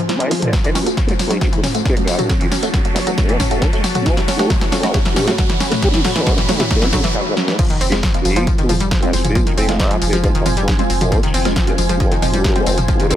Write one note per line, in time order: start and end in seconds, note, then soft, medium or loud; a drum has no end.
0.00 0.53 F4 medium
0.00 0.53 C5 medium
0.00 0.53 G#5 medium
0.00 riser medium
0.09 0.15 F3 medium
0.09 0.23 G#3 medium
0.09 0.23 C4 medium
0.09 0.23 F4 medium
0.09 snare medium
0.09 closed hi-hat medium
0.20 0.24 C4 medium
0.20 closed hi-hat medium
0.31 0.40 F3 medium
0.31 0.40 G#3 medium
0.31 0.40 C4 medium
0.31 0.40 F4 medium
0.31 open hi-hat loud
0.42 0.48 F3 medium
0.42 closed hi-hat medium
0.42 mid tom loud
0.53 0.59 F#3 medium
0.53 0.67 A3 medium
0.53 0.67 C#4 medium
0.53 0.67 F#4 medium
0.53 7.15 F#4 medium
0.53 kick loud
0.53 snare medium
0.53 closed hi-hat medium
0.53 tambourine soft
0.64 0.68 E3 medium
0.64 closed hi-hat medium
0.64 tambourine soft
0.75 0.81 C#4 medium
0.75 snare medium
0.75 open hi-hat loud
0.75 tambourine medium
0.86 0.95 A3 medium
0.86 0.95 C#4 medium
0.86 0.95 F#4 loud
0.86 7.15 C#5 medium
0.86 closed hi-hat medium
0.86 tambourine soft
0.97 1.03 F#3 medium
0.97 kick loud
0.97 snare medium
0.97 closed hi-hat medium
0.97 tambourine soft
1.08 1.12 F#3 medium
1.08 1.17 A3 medium
1.08 1.17 C#4 medium
1.08 1.17 F#4 medium
1.08 closed hi-hat medium
1.08 tambourine soft
1.19 1.25 F#3 medium
1.19 snare medium
1.19 open hi-hat medium
1.19 tambourine medium
1.30 1.39 F#3 loud
1.30 1.40 A3 medium
1.30 1.40 C#4 medium
1.30 1.40 F#4 medium
1.30 4.28 A5 medium
1.30 closed hi-hat medium
1.30 tambourine soft
1.41 1.48 F#3 loud
1.41 1.55 A3 medium
1.41 1.55 C#4 medium
1.41 1.55 F#4 medium
1.41 kick loud
1.41 snare medium
1.41 closed hi-hat medium
1.41 tambourine soft
1.52 1.56 E3 loud
1.52 closed hi-hat medium
1.52 tambourine soft
1.63 1.70 C#4 medium
1.63 snare medium
1.63 mid tom medium
1.63 open hi-hat loud
1.63 tambourine medium
1.75 1.84 A3 medium
1.75 1.83 A3 medium
1.75 1.83 C#4 medium
1.75 1.83 F#4 loud
1.75 closed hi-hat medium
1.75 tambourine soft
1.85 1.92 F#3 medium
1.85 kick loud
1.85 snare medium
1.85 closed hi-hat medium
1.85 tambourine soft
1.97 2.00 F#3 medium
1.97 2.05 A3 medium
1.97 2.05 C#4 medium
1.97 2.05 F#4 medium
1.97 closed hi-hat medium
1.97 tambourine soft
2.07 2.14 F#3 medium
2.07 snare medium
2.07 open hi-hat loud
2.07 tambourine medium
2.19 2.28 F#3 loud
2.19 2.28 A3 medium
2.19 2.28 C#4 medium
2.19 2.28 F#4 medium
2.19 closed hi-hat medium
2.19 mid tom loud
2.19 tambourine soft
2.30 2.36 F#3 loud
2.30 2.43 A3 medium
2.30 2.43 C#4 medium
2.30 2.43 F#4 medium
2.30 kick loud
2.30 snare medium
2.30 closed hi-hat medium
2.30 tambourine soft
2.41 2.44 E3 medium
2.41 closed hi-hat medium
2.41 tambourine soft
2.52 2.58 C#4 medium
2.52 snare medium
2.52 open hi-hat loud
2.52 tambourine medium
2.63 2.72 A3 medium
2.63 2.71 A3 loud
2.63 2.71 C#4 medium
2.63 2.71 F#4 loud
2.63 closed hi-hat medium
2.63 tambourine soft
2.74 2.80 F#3 medium
2.74 kick loud
2.74 snare medium
2.74 closed hi-hat medium
2.74 tambourine soft
2.85 2.88 F#3 medium
2.85 2.93 A3 medium
2.85 2.93 C#4 medium
2.85 2.93 F#4 medium
2.85 closed hi-hat medium
2.85 tambourine soft
2.96 3.02 F#3 medium
2.96 snare medium
2.96 open hi-hat medium
2.96 tambourine medium
3.07 3.16 F#3 loud
3.07 3.16 A3 medium
3.07 3.16 C#4 medium
3.07 3.16 F#4 medium
3.07 closed hi-hat medium
3.07 tambourine soft
3.18 3.24 F#3 loud
3.18 3.32 A3 medium
3.18 3.32 C#4 medium
3.18 3.31 F#4 medium
3.18 kick loud
3.18 snare medium
3.18 closed hi-hat medium
3.18 tambourine soft
3.29 3.33 E3 loud
3.29 closed hi-hat medium
3.29 tambourine soft
3.40 3.46 C#4 medium
3.40 kick medium
3.40 snare medium
3.40 mid tom medium
3.40 open hi-hat loud
3.40 tambourine medium
3.51 3.60 A3 medium
3.51 3.59 A3 loud
3.51 3.59 C#4 medium
3.51 3.59 F#4 loud
3.51 closed hi-hat medium
3.51 tambourine soft
3.62 3.68 F#3 medium
3.62 kick loud
3.62 snare medium
3.62 closed hi-hat medium
3.62 tambourine soft
3.73 3.77 F#3 medium
3.73 3.82 A3 medium
3.73 3.82 C#4 medium
3.73 3.82 F#4 medium
3.73 closed hi-hat medium
3.73 tambourine soft
3.84 3.90 F#3 medium
3.84 snare medium
3.84 open hi-hat medium
3.84 tambourine medium
3.95 4.04 F#3 loud
3.95 4.04 A3 medium
3.95 4.04 C#4 medium
3.95 4.04 F#4 medium
3.95 closed hi-hat medium
3.95 mid tom medium
3.95 tambourine soft
4.06 4.12 F#3 loud
4.06 4.20 A3 medium
4.06 4.20 C#4 medium
4.06 4.20 F#4 medium
4.06 kick loud
4.06 snare medium
4.06 closed hi-hat medium
4.06 tambourine soft
4.15 4.21 E3 loud
4.15 7.15 B5 medium
4.15 snare medium
4.15 closed hi-hat medium
4.15 tambourine soft
4.28 4.34 C#4 medium
4.28 snare medium
4.28 open hi-hat loud
4.28 tambourine medium
4.39 4.48 A3 medium
4.39 4.48 A3 loud
4.39 4.48 C#4 medium
4.39 4.48 F#4 loud
4.39 snare medium
4.39 closed hi-hat medium
4.39 tambourine soft
4.50 4.56 F#3 loud
4.50 4.64 A3 medium
4.50 4.64 C#4 medium
4.50 4.64 F#4 medium
4.50 kick loud
4.50 snare loud
4.50 closed hi-hat medium
4.50 tambourine soft
4.61 4.65 E3 loud
4.61 snare medium
4.61 closed hi-hat medium
4.61 tambourine soft
4.72 4.78 C#4 loud
4.72 snare loud
4.72 open hi-hat medium
4.72 tambourine medium
4.83 4.92 A3 medium
4.83 4.92 A3 loud
4.83 4.92 C#4 medium
4.83 4.92 F#4 loud
4.83 snare medium
4.83 closed hi-hat medium
4.83 tambourine soft
4.94 5.00 F#3 loud
4.94 5.08 A3 medium
4.94 5.08 C#4 medium
4.94 5.08 F#4 medium
4.94 kick loud
4.94 snare loud
4.94 closed hi-hat medium
4.94 tambourine soft
5.05 5.09 E3 loud
5.05 snare medium
5.05 closed hi-hat medium
5.05 tambourine soft
5.16 5.23 C#4 loud
5.16 snare loud
5.16 mid tom medium
5.16 open hi-hat loud
5.16 tambourine medium
5.28 5.37 A3 medium
5.28 5.36 A3 loud
5.28 5.36 C#4 medium
5.28 5.36 F#4 loud
5.28 snare medium
5.28 closed hi-hat medium
5.28 tambourine soft
5.38 5.45 F#3 loud
5.38 5.52 A3 medium
5.38 5.52 C#4 medium
5.38 5.52 F#4 medium
5.38 kick loud
5.38 snare medium
5.38 closed hi-hat medium
5.38 tambourine soft
5.50 5.53 E3 loud
5.50 snare medium
5.50 closed hi-hat medium
5.50 tambourine soft
5.60 5.67 C#4 loud
5.60 snare loud
5.60 open hi-hat medium
5.60 tambourine medium
5.72 5.80 A3 loud
5.72 5.81 A3 medium
5.72 5.80 C#4 medium
5.72 5.80 F#4 loud
5.72 snare medium
5.72 closed hi-hat medium
5.72 mid tom medium
5.72 tambourine soft
5.82 5.89 F#3 loud
5.82 5.96 A3 medium
5.82 5.96 C#4 medium
5.82 5.96 F#4 medium
5.82 kick loud
5.82 snare loud
5.82 closed hi-hat medium
5.82 tambourine soft
5.94 5.97 E3 loud
5.94 snare medium
5.94 closed hi-hat medium
5.94 tambourine soft
6.04 6.11 F#3 loud
6.04 6.18 A3 medium
6.04 6.18 C#4 medium
6.04 6.18 F#4 medium
6.04 snare loud
6.04 mid tom medium
6.04 open hi-hat loud
6.04 tambourine medium
6.16 6.19 E3 loud
6.16 snare medium
6.16 closed hi-hat medium
6.16 tambourine soft
6.27 6.33 F#3 loud
6.27 6.40 A3 medium
6.27 6.40 C#4 medium
6.27 6.40 F#4 medium
6.27 kick loud
6.27 snare loud
6.27 closed hi-hat medium
6.27 tambourine soft
6.38 6.41 E3 loud
6.38 snare medium
6.38 closed hi-hat medium
6.38 mid tom medium
6.38 tambourine soft
6.49 6.55 F#3 loud
6.49 6.62 A3 medium
6.49 6.62 C#4 medium
6.49 6.62 F#4 medium
6.49 snare loud
6.49 open hi-hat medium
6.49 tambourine medium
6.60 6.63 E3 loud
6.60 snare loud
6.60 closed hi-hat medium
6.60 mid tom medium
6.60 tambourine soft
6.71 6.77 F#3 loud
6.71 6.84 A3 medium
6.71 6.84 C#4 medium
6.71 6.84 F#4 medium
6.71 kick loud
6.71 snare loud
6.71 closed hi-hat medium
6.71 tambourine soft
6.82 6.85 E3 loud
6.82 snare loud
6.82 closed hi-hat medium
6.82 tambourine soft
6.93 6.99 F#3 loud
6.93 7.06 A3 medium
6.93 7.07 C#4 medium
6.93 7.07 F#4 medium
6.93 kick medium
6.93 snare loud
6.93 mid tom medium
6.93 open hi-hat loud
6.93 tambourine medium
7.04 7.07 E3 loud
7.04 snare medium
7.04 closed hi-hat medium
7.04 tambourine soft
7.37 snare medium
7.48 snare medium
7.59 7.65 F3 loud
7.59 7.73 G#3 medium
7.59 7.73 C4 medium
7.59 7.73 F4 medium
7.59 13.14 F4 medium
7.59 kick loud
7.59 closed hi-hat medium
7.59 crash loud
7.59 tambourine soft
7.70 7.80 F1 medium
7.70 7.74 D#3 loud
7.70 closed hi-hat medium
7.70 tambourine soft
7.81 7.92 F1 loud
7.81 7.87 C4 loud
7.81 open hi-hat loud
7.81 tambourine medium
7.90 8.03 F1 medium
7.90 8.01 G#3 medium
7.90 8.01 G#3 loud
7.90 8.01 C4 loud
7.90 8.01 F4 loud
7.90 13.14 G#5 medium
7.90 snare medium
7.90 closed hi-hat medium
7.90 tambourine soft
8.03 8.09 F3 medium
8.03 kick loud
8.03 snare loud
8.03 closed hi-hat medium
8.03 tambourine soft
8.14 8.25 F1 medium
8.14 8.18 F3 medium
8.14 8.23 G#3 medium
8.14 8.23 C4 medium
8.14 8.23 F4 medium
8.14 closed hi-hat medium
8.14 tambourine soft
8.25 8.36 F1 loud
8.25 8.31 F3 medium
8.25 13.14 C5 medium
8.25 open hi-hat medium
8.25 tambourine medium
8.36 8.47 F1 medium
8.36 8.45 F3 loud
8.36 8.50 G#3 medium
8.36 8.50 C4 medium
8.36 8.50 F4 medium
8.36 closed hi-hat medium
8.36 tambourine soft
8.47 8.53 F3 loud
8.47 kick loud
8.47 closed hi-hat medium
8.47 tambourine soft
8.58 8.69 F1 medium
8.58 8.62 D#3 loud
8.58 closed hi-hat medium
8.58 tambourine soft
8.69 8.80 F1 loud
8.69 8.78 F3 loud
8.69 8.78 G#3 medium
8.69 8.78 C4 medium
8.69 8.78 F4 medium
8.69 mid tom medium
8.69 open hi-hat loud
8.69 tambourine medium
8.80 8.91 F1 medium
8.80 8.84 G3 loud
8.80 closed hi-hat medium
8.80 tambourine soft
8.91 8.97 F3 medium
8.91 kick loud
8.91 snare loud
8.91 closed hi-hat medium
8.91 tambourine soft
9.02 9.13 F1 medium
9.02 9.16 G#3 medium
9.02 9.11 C4 medium
9.02 9.16 C4 medium
9.02 9.16 F4 loud
9.02 closed hi-hat medium
9.02 tambourine soft
9.13 9.24 F1 loud
9.13 9.23 C4 medium
9.13 open hi-hat medium
9.13 tambourine medium
9.25 9.35 F1 medium
9.25 9.28 F3 medium
9.25 closed hi-hat medium
9.25 mid tom medium
9.25 tambourine soft
9.35 9.42 F3 loud
9.35 9.49 G#3 medium
9.35 9.49 C4 medium
9.35 9.49 F4 medium
9.35 kick loud
9.35 closed hi-hat medium
9.35 tambourine soft
9.47 9.57 F1 medium
9.47 9.50 D#3 loud
9.47 closed hi-hat medium
9.47 tambourine soft
9.57 9.68 F1 loud
9.57 9.64 C4 loud
9.57 open hi-hat loud
9.57 tambourine medium
9.69 9.79 F1 medium
9.69 9.78 G#3 medium
9.69 9.77 G#3 loud
9.69 9.77 C4 medium
9.69 9.77 F4 loud
9.69 snare medium
9.69 closed hi-hat medium
9.69 tambourine soft
9.80 9.86 F3 medium
9.80 kick loud
9.80 snare loud
9.80 closed hi-hat medium
9.80 tambourine soft
9.91 10.01 F1 medium
9.91 9.94 F3 medium
9.91 9.99 G#3 medium
9.91 9.99 C4 medium
9.91 9.99 F4 medium
9.91 closed hi-hat medium
9.91 tambourine soft
10.02 10.12 F1 loud
10.02 10.08 F3 medium
10.02 open hi-hat medium
10.02 tambourine medium
10.13 10.24 F1 medium
10.13 10.22 F3 loud
10.13 10.26 G#3 medium
10.13 10.26 C4 medium
10.13 10.26 F4 medium
10.13 closed hi-hat medium
10.13 tambourine soft
10.24 10.30 F3 loud
10.24 kick loud
10.24 closed hi-hat medium
10.24 tambourine soft
10.35 10.45 F1 medium
10.35 10.38 D#3 loud
10.35 closed hi-hat medium
10.35 tambourine soft
10.46 10.56 F1 medium
10.46 10.55 F3 loud
10.46 10.54 G#3 medium
10.46 10.54 C4 medium
10.46 10.54 F4 medium
10.46 mid tom loud
10.46 open hi-hat loud
10.46 tambourine medium
10.57 10.68 F1 medium
10.57 10.61 G3 loud
10.57 closed hi-hat medium
10.57 tambourine soft
10.68 10.74 F3 medium
10.68 kick loud
10.68 snare loud
10.68 closed hi-hat medium
10.68 tambourine soft
10.79 10.89 F1 medium
10.79 10.92 G#3 medium
10.79 10.92 C4 medium
10.79 10.88 C4 medium
10.79 10.92 F4 loud
10.79 closed hi-hat medium
10.79 tambourine soft
10.90 11.01 F1 loud
10.90 10.99 C4 medium
10.90 open hi-hat loud
10.90 tambourine medium
11.01 11.12 F1 medium
11.01 11.05 F3 medium
11.01 closed hi-hat medium
11.01 mid tom medium
11.01 tambourine soft
11.12 11.18 F3 loud
11.12 11.26 G#3 medium
11.12 11.26 C4 medium
11.12 11.26 F4 medium
11.12 kick loud
11.12 closed hi-hat medium
11.12 tambourine soft
11.23 11.33 F1 medium
11.23 11.27 D#3 loud
11.23 closed hi-hat medium
11.23 tambourine soft
11.34 11.45 F1 loud
11.34 11.40 C4 loud
11.34 open hi-hat loud
11.34 tambourine medium
11.45 11.56 F1 medium
11.45 11.54 G#3 loud
11.45 11.54 G#3 medium
11.45 11.54 C4 loud
11.45 11.54 F4 loud
11.45 snare medium
11.45 closed hi-hat medium
11.45 tambourine soft
11.56 11.62 F3 medium
11.56 kick loud
11.56 snare loud
11.56 closed hi-hat medium
11.56 tambourine soft
11.67 11.78 F1 medium
11.67 11.71 F3 medium
11.67 11.76 G#3 medium
11.67 11.76 C4 medium
11.67 11.76 F4 medium
11.67 closed hi-hat medium
11.67 tambourine soft
11.78 11.89 F1 loud
11.78 11.84 F3 medium
11.78 open hi-hat loud
11.78 tambourine medium
11.89 12.00 F1 medium
11.89 11.98 F3 loud
11.89 12.03 G#3 medium
11.89 12.03 C4 medium
11.89 12.03 F4 medium
11.89 closed hi-hat medium
11.89 tambourine soft
12.00 12.06 F3 loud
12.00 kick loud
12.00 closed hi-hat medium
12.00 tambourine soft
12.11 12.22 F1 medium
12.11 12.15 D#3 loud
12.11 closed hi-hat medium
12.11 tambourine soft
12.22 12.33 F1 loud
12.22 12.31 F3 loud
12.22 12.31 G#3 medium
12.22 12.31 C4 medium
12.22 12.31 F4 medium
12.22 mid tom medium
12.22 open hi-hat loud
12.22 tambourine medium
12.33 12.44 F1 medium
12.33 12.37 G3 loud
12.33 closed hi-hat medium
12.33 tambourine soft
12.44 12.51 F3 medium
12.44 kick loud
12.44 snare loud
12.44 closed hi-hat medium
12.44 tambourine soft
12.55 12.66 F1 medium
12.55 12.69 G#3 medium
12.55 12.69 C4 medium
12.55 12.65 C4 medium
12.55 12.69 F4 loud
12.55 closed hi-hat medium
12.55 tambourine soft
12.66 12.77 F1 loud
12.66 12.76 C4 medium
12.66 open hi-hat loud
12.66 tambourine medium
12.78 12.88 F1 medium
12.78 12.81 F3 medium
12.78 closed hi-hat medium
12.78 mid tom medium
12.78 tambourine soft
12.88 12.95 F3 loud
12.88 13.02 G#3 medium
12.88 13.02 C4 medium
12.88 13.02 F4 medium
12.88 kick loud
12.88 closed hi-hat medium
12.88 tambourine soft
13.00 13.10 F1 medium
13.00 13.03 D#3 loud
13.00 closed hi-hat medium
13.00 tambourine soft
13.11 13.14 F1 loud
13.11 13.14 C4 loud
13.11 mid tom medium
13.11 open hi-hat loud
13.11 tambourine medium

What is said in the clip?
mas é, é, muito frequente você pegar um livro sobre casamento onde o autor ou a autora se posiciona como tendo um casamento perfeito. Né? Às vezes vem uma apresentação do cônjuge dizendo que o autor ou a autora é